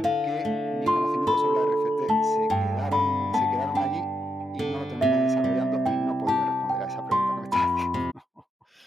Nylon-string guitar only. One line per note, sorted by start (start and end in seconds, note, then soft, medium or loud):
0.04 2.46 D3 medium
0.45 2.05 A3 soft
0.86 2.46 F4 medium
1.27 2.46 A4 soft
2.08 2.49 A3 soft
2.50 4.98 G2 medium
2.92 4.56 D3 soft
3.34 4.98 B3 soft
3.75 4.98 D4 soft
4.59 5.00 D3 soft
5.02 7.49 C3 medium
5.44 7.07 G3 soft
5.86 7.49 E4 soft
6.28 7.49 G4 soft
7.11 7.51 G3 soft
7.53 8.12 F2 medium
7.94 8.12 C3 soft